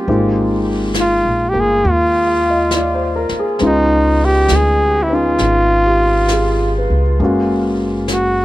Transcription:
0.07 1.20 G#1 medium
0.07 3.57 G#3 soft
0.07 1.52 A#3 soft
0.07 3.61 C4 soft
0.07 3.61 D#4 soft
0.07 3.61 F4 soft
0.07 brush sweep soft
0.94 snare soft
0.94 hi-hat pedal soft
1.01 1.51 F4 medium
1.25 1.52 A#1 medium
1.49 3.60 A#3 soft
1.49 1.62 G4 medium
1.55 1.81 G1 medium
1.61 1.92 G#4 medium
1.83 3.27 D#2 medium
1.83 brush sweep soft
1.91 3.34 F4 medium
2.28 2.55 F5 soft
2.50 2.80 D#5 soft
2.71 3.13 D5 soft
2.71 snare soft
2.71 hi-hat pedal medium
2.94 3.31 C5 soft
3.16 3.43 A#4 medium
3.29 muted upright bass stroke soft
3.29 snare soft
3.39 3.70 G#4 medium
3.59 4.46 C#2 medium
3.59 7.18 G#3 soft
3.59 5.07 B3 soft
3.59 5.09 C#4 soft
3.59 5.11 D#4 soft
3.59 brush sweep soft
3.59 snare soft
3.63 4.27 D#4 medium
3.63 7.21 F4 soft
4.25 4.57 G4 medium
4.48 5.35 D2 medium
4.48 snare soft
4.48 hi-hat pedal soft
4.56 5.04 G#4 medium
5.03 5.16 E4 medium
5.09 7.20 B3 soft
5.09 7.21 C#4 soft
5.09 7.22 D#4 soft
5.14 6.92 F4 medium
5.38 6.85 G#1 medium
5.38 brush sweep soft
5.38 snare soft
5.86 6.49 G4 soft
6.28 7.01 G#4 soft
6.28 snare soft
6.28 hi-hat pedal soft
6.78 7.40 B4 soft
6.90 7.18 C#2 soft
7.18 8.45 F#1 medium
7.18 8.45 G#3 soft
7.18 8.45 A#3 soft
7.18 8.45 C#4 soft
7.18 brush sweep soft
7.23 8.45 F#4 medium
7.23 8.45 F5 soft
8.08 snare soft
8.08 hi-hat pedal soft
8.13 8.45 F#4 medium

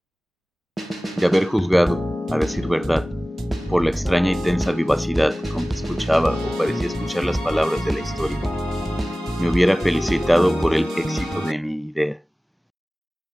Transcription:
0.77 snare medium
0.90 snare medium
1.04 snare medium
1.18 snare medium
1.32 snare medium
1.59 mid tom medium
1.73 mid tom medium
1.85 2.10 A#1 medium
1.85 4.02 F3 medium
1.85 4.02 G#3 medium
1.85 4.03 A#3 medium
1.85 4.03 C#4 medium
1.85 4.03 G#4 medium
1.85 kick loud
1.85 closed hi-hat medium
2.28 2.40 A#2 medium
2.28 closed hi-hat soft
2.42 kick loud
2.42 snare medium
2.42 closed hi-hat medium
2.56 2.68 A#1 medium
2.83 2.95 C#2 medium
2.83 closed hi-hat soft
2.96 kick loud
2.96 closed hi-hat soft
3.11 3.22 G#1 medium
3.38 3.50 A#1 medium
3.38 closed hi-hat medium
3.51 kick loud
3.51 snare loud
3.51 closed hi-hat medium
3.66 3.77 G#1 medium
3.80 3.91 F1 medium
3.93 4.06 G1 medium
3.93 closed hi-hat soft
4.05 4.41 F1 medium
4.05 5.94 F3 medium
4.05 5.94 G#3 medium
4.05 5.95 C4 medium
4.05 5.95 D#4 medium
4.05 4.14 G4 medium
4.05 kick loud
4.05 closed hi-hat medium
4.15 5.99 G#4 medium
4.33 open hi-hat medium
4.47 4.60 G#1 medium
4.47 closed hi-hat soft
4.61 kick loud
4.61 snare medium
4.61 closed hi-hat medium
4.88 5.24 A#1 medium
4.88 open hi-hat medium
5.02 closed hi-hat soft
5.16 kick loud
5.16 snare medium
5.30 snare medium
5.44 5.67 G#1 medium
5.44 snare medium
5.57 snare medium
5.71 5.94 F1 medium
5.71 kick loud
5.71 snare medium
5.84 snare medium
5.98 6.22 A#1 medium
5.98 snare medium
6.12 snare medium
6.24 6.49 A#1 medium
6.24 8.40 F3 medium
6.24 8.40 G#3 medium
6.24 8.41 A#3 medium
6.24 8.41 C#4 medium
6.24 10.32 G#4 medium
6.24 8.41 G#4 medium
6.24 10.32 F5 medium
6.24 8.42 A#5 medium
6.24 8.42 C#6 medium
6.24 kick loud
6.24 crash medium
6.39 closed hi-hat soft
6.52 open hi-hat medium
6.67 6.79 A#2 medium
6.67 closed hi-hat soft
6.80 kick loud
6.80 snare loud
6.80 closed hi-hat medium
6.95 7.06 A#1 medium
6.95 closed hi-hat soft
7.08 open hi-hat medium
7.21 7.34 C#2 medium
7.21 closed hi-hat soft
7.35 kick loud
7.35 closed hi-hat medium
7.49 7.61 G#1 medium
7.49 closed hi-hat soft
7.62 open hi-hat medium
7.77 7.88 A#1 medium
7.77 closed hi-hat soft
7.90 kick loud
7.90 snare loud
7.90 closed hi-hat medium
8.04 8.15 G#1 medium
8.04 closed hi-hat medium
8.17 8.29 F1 medium
8.17 open hi-hat medium
8.31 8.42 G1 medium
8.31 closed hi-hat soft
8.43 8.79 F1 medium
8.43 10.31 F3 medium
8.43 10.31 G#3 medium
8.43 10.32 C4 medium
8.43 10.32 D#4 medium
8.43 9.79 G#4 medium
8.43 10.34 C6 medium
8.43 11.52 D#6 medium
8.43 kick loud
8.43 closed hi-hat medium
8.58 closed hi-hat soft
8.71 open hi-hat medium
8.86 8.97 G#1 medium
8.86 closed hi-hat soft
8.99 kick loud
8.99 snare loud
8.99 closed hi-hat medium
9.13 closed hi-hat soft
9.26 9.62 A#1 medium
9.26 open hi-hat medium
9.40 closed hi-hat soft
9.54 kick loud
9.54 closed hi-hat medium
9.68 closed hi-hat soft
9.80 10.05 G#1 medium
9.80 9.94 F4 medium
9.80 open hi-hat medium
9.95 10.08 G4 medium
9.95 closed hi-hat soft
10.08 10.32 F1 medium
10.08 10.21 G#4 medium
10.08 kick loud
10.08 snare loud
10.08 closed hi-hat medium
10.22 10.48 C5 medium
10.22 closed hi-hat medium
10.35 10.82 D#2 loud
10.35 11.52 G3 medium
10.35 11.52 A#3 medium
10.35 11.52 C#4 medium
10.35 11.52 D#4 medium
10.35 11.52 A#4 medium
10.35 11.52 G5 medium
10.35 11.52 C#6 medium
10.35 open hi-hat medium
10.49 closed hi-hat soft
10.63 kick loud
10.63 closed hi-hat medium
10.76 closed hi-hat soft
10.90 open hi-hat medium
11.04 11.16 D#3 medium
11.04 closed hi-hat soft
11.17 kick medium
11.17 snare loud
11.17 closed hi-hat medium
11.31 11.43 G2 medium
11.31 closed hi-hat soft
11.45 open hi-hat medium

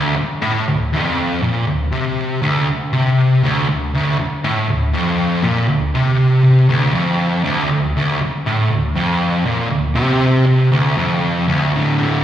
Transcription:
0.00 0.15 D2 loud
0.17 muted distorted electric guitar stroke medium
0.41 0.66 A2 loud
0.68 0.88 D2 medium
0.93 1.42 F2 loud
1.43 1.67 A#2 loud
1.67 1.88 D2 medium
1.92 2.41 C3 loud
2.42 2.67 D2 loud
2.93 3.42 C3 loud
3.43 3.68 D2 loud
3.69 3.89 D2 medium
3.94 4.18 D2 loud
4.19 muted distorted electric guitar stroke medium
4.44 4.68 A2 loud
4.69 4.89 D2 medium
4.93 5.43 F2 loud
5.43 5.68 A#2 loud
5.68 5.89 D2 medium
5.95 6.43 C3 loud
6.44 6.68 C3 loud
6.69 6.94 D2 loud
6.94 7.44 F2 loud
7.44 7.69 D2 loud
7.71 7.91 D2 medium
7.97 8.20 D2 loud
8.21 muted distorted electric guitar stroke medium
8.46 8.70 A2 loud
8.70 8.91 D2 medium
8.95 9.45 F2 loud
9.46 9.70 A#2 loud
9.70 9.91 D2 medium
9.95 10.45 C3 loud
10.46 10.71 C3 loud
10.72 10.96 D2 loud
10.98 11.47 F2 loud
11.48 11.72 D2 loud
11.73 12.23 D2 medium
11.73 12.00 A2 loud
11.73 11.97 D3 loud
11.98 12.23 A2 medium
11.98 12.23 D3 medium

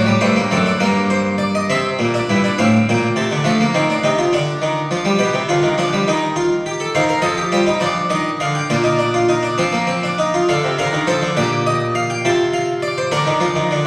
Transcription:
0.00 0.11 A2 medium
0.00 0.11 D5 medium
0.06 0.22 G3 medium
0.21 0.40 G2 medium
0.21 0.37 A3 medium
0.21 0.40 C5 medium
0.36 0.52 A#3 medium
0.51 0.70 F#2 soft
0.51 0.67 C4 medium
0.51 0.70 A4 medium
0.66 0.81 D4 medium
0.80 1.67 G2 medium
0.80 1.67 A#3 medium
0.80 0.99 A#4 medium
1.10 1.29 C5 medium
1.38 1.54 D5 medium
1.55 1.70 D#5 medium
1.70 1.88 C3 medium
1.70 2.13 C4 medium
1.70 2.55 E5 medium
1.99 2.17 A#2 medium
2.14 2.29 D4 medium
2.29 2.48 G2 medium
2.29 2.44 E4 medium
2.44 2.58 D4 medium
2.58 2.76 A2 medium
2.58 3.43 C4 medium
2.58 2.77 F5 medium
2.89 3.07 A#2 medium
2.89 3.07 G5 medium
3.16 3.31 C3 medium
3.16 3.35 A5 medium
3.31 3.45 D3 medium
3.44 3.63 F3 medium
3.44 3.59 A3 medium
3.61 3.74 A#3 medium
3.74 3.92 D#3 medium
3.74 3.89 C4 medium
3.90 4.03 D4 medium
4.03 4.21 C3 medium
4.03 4.17 D#4 medium
4.18 4.32 F4 medium
4.33 4.51 D3 medium
4.33 5.17 D4 medium
4.62 4.80 D#3 medium
4.91 5.05 F3 medium
5.05 5.19 G3 medium
5.19 5.33 B2 medium
5.19 5.37 G4 medium
5.34 5.48 C3 medium
5.49 5.63 D3 medium
5.49 5.67 F4 medium
5.63 5.77 D#3 medium
5.78 5.92 F3 medium
5.78 5.96 D4 medium
5.93 6.07 G3 medium
6.08 6.92 D#3 medium
6.08 6.26 D#4 medium
6.36 6.54 F4 medium
6.66 6.80 G4 medium
6.80 6.94 A4 medium
6.95 7.13 D#3 medium
6.95 7.09 C5 medium
6.95 7.13 F5 medium
7.09 7.23 A#4 medium
7.22 7.40 F3 medium
7.22 7.37 A4 medium
7.22 7.40 D#5 medium
7.37 7.52 G4 medium
7.52 7.70 G3 medium
7.52 7.66 F4 medium
7.52 7.70 C5 medium
7.66 7.81 D#4 medium
7.80 7.99 F3 medium
7.80 8.68 D4 medium
7.80 7.99 D5 medium
8.10 8.29 D#3 medium
8.10 8.29 D#5 medium
8.40 8.59 D3 medium
8.40 8.55 F5 medium
8.55 8.70 G5 medium
8.70 9.58 A#2 medium
8.70 8.85 F4 medium
8.70 9.58 D5 medium
8.84 8.99 D#4 medium
8.99 9.14 D4 medium
9.14 9.29 F4 medium
9.29 9.44 D#4 medium
9.43 9.59 D4 medium
9.58 10.47 F3 medium
9.58 9.74 C4 medium
9.58 10.47 F5 medium
9.72 9.88 A#3 medium
9.87 10.03 C4 medium
10.03 10.19 D4 medium
10.18 10.34 D#4 medium
10.34 10.49 F4 medium
10.49 10.64 D3 medium
10.49 10.68 A4 medium
10.49 10.68 F5 medium
10.64 10.79 C3 medium
10.79 10.94 D3 medium
10.79 10.97 A#4 medium
10.79 10.97 F5 medium
10.93 11.08 D#3 medium
11.07 11.22 F3 medium
11.07 11.26 A4 medium
11.07 11.26 C5 medium
11.22 11.37 D3 medium
11.37 12.22 A#2 medium
11.37 12.22 G4 medium
11.37 11.55 D5 medium
11.67 11.85 D#5 medium
11.95 12.10 F5 medium
12.10 12.25 G5 medium
12.25 13.10 C3 medium
12.25 13.10 F4 medium
12.25 12.44 A5 loud
12.54 12.72 F5 loud
12.83 12.97 D5 loud
12.98 13.12 C5 medium
13.12 13.26 D3 medium
13.12 13.87 D4 medium
13.12 13.87 A#4 loud
13.26 13.41 D#3 medium
13.40 13.56 F3 medium
13.56 13.71 D#3 medium
13.71 13.86 D3 medium

